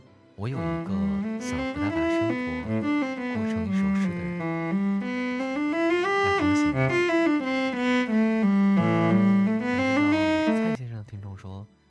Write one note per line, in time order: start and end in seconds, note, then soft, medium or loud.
0.55 0.87 E3 medium
0.89 1.23 G3 medium
1.24 1.41 A3 medium
1.42 1.59 B3 medium
1.58 1.76 C4 medium
1.77 1.94 D4 medium
1.94 2.28 E4 medium
2.30 2.66 B3 medium
2.67 2.84 A2 medium
2.85 3.01 D4 medium
3.02 3.19 C4 medium
3.20 3.35 B3 medium
3.35 3.69 A3 medium
3.70 4.03 G3 medium
4.04 4.37 F3 medium
4.39 4.71 E3 medium
4.71 5.04 G3 medium
5.05 5.38 B3 medium
5.40 5.56 C4 medium
5.56 5.72 D4 medium
5.73 5.89 E4 medium
5.90 6.06 F4 medium
6.05 6.40 G4 medium
6.41 6.75 D4 medium
6.75 6.92 C3 loud
6.92 7.08 F4 medium
7.09 7.25 E4 medium
7.26 7.42 D4 medium
7.44 7.76 C4 loud
7.77 8.09 B3 loud
8.11 8.43 A3 loud
8.43 8.76 G3 loud
8.77 9.08 A2 medium
8.77 9.11 E3 medium
9.11 9.44 G3 loud
9.46 9.62 A3 medium
9.62 9.78 B3 loud
9.79 9.95 C4 loud
9.97 10.13 D4 loud
10.12 10.46 D#4 loud
10.47 10.75 A3 medium